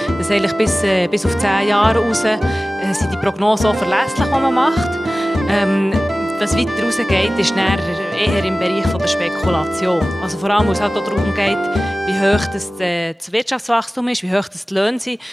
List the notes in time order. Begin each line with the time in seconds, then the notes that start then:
Already playing: G2 D3
0.01 F4
0.07 E4 E5, frame drum
0.37 frame drum
0.66 D4 D5, frame drum
1.25 A#3 A#4, frame drum
1.40 C4 C5
1.55 frame drum
1.83 D4 D5, frame drum
2.11 F4 F5
2.41 G4 G5, frame drum
2.95 A5
3.01 G5, frame drum
3.13 F5
3.21 G5
3.58 G2 D3 A#3 A#4, riq, frame drum
3.74 C4 C5
3.89 riq, frame drum
4.17 D4 D5, riq, frame drum
4.34 E4 E5
4.77 F4 F5, riq, frame drum
5.05 E4 E5, riq, frame drum
5.34 D4 D5, riq, frame drum
5.42 C5
5.49 D4 D5
5.94 D4 D5, riq, frame drum
6.09 E4 E5
6.22 riq, frame drum
6.51 E4 E5, riq, frame drum
6.67 D4 D5
7.09 C4 C5, riq, frame drum
7.23 A#3 A#4
7.39 riq, frame drum
7.60 E4
7.67 D4 D5, riq, frame drum
7.98 riq, frame drum
8.12 E4
8.26 G2 D3 D4 D5, riq, frame drum
8.31 D4 D5 E5
8.41 E4 E5
8.56 riq, frame drum
8.85 E4 E5, riq, frame drum
9.00 D4 D5
9.43 E4 E5, riq, frame drum
9.72 riq, frame drum
10.01 D4 D5, riq, frame drum
10.59 A#3 A#4, riq, frame drum
10.74 C4 C5
10.89 riq, frame drum
11.17 D4 D5, riq, frame drum
11.46 F4 F5
11.75 G4 G5, riq, frame drum
12.04 frame drum
12.33 riq, frame drum
12.62 riq